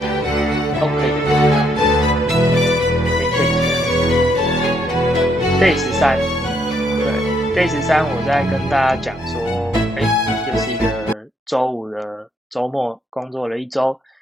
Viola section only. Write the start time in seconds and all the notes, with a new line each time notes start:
Already playing: B4
0.23 A4
0.75 A4
1.78 B4
3.34 C#5
3.86 B4
4.37 C#5
4.89 B4
5.40 A4
5.93 C#5
6.46 B4
6.99 A4
7.54 E4
9.74 A3 E4
10.01 A3 E4
10.27 A3 E4
10.53 A3 E4
10.80 A3 E4
11.07 A3 E4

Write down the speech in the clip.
哦，可以，可以，可以很大。哎，day 几啊？day 十三，对，day 十三，我在跟大家讲说，哎，又是一个周五的周末，工作了一周，